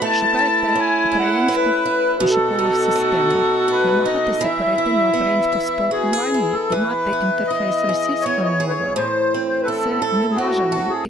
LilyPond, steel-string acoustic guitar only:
\new Staff \with { instrumentName = "Steel-string acoustic guitar" } { \time 3/4 \key e \major \tempo 4 = 82 a8 e'8 cis'8 e'8 b'8 e'8 | b,8 dis'8 a8 dis'8 a'8 dis'8 | e8 e'8 b8 e'8 fis'16 gis'16 e'8 | e8 b8 e'8 gis'8 b8 gis'8 |
a,8 c'8 e'8 a'8 c'8 a'8 | }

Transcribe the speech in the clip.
шукайте українську в пошукових системах. Намагатися перейти на українську в спілкуванні і мати інтерфейс російською мовою це небажаний і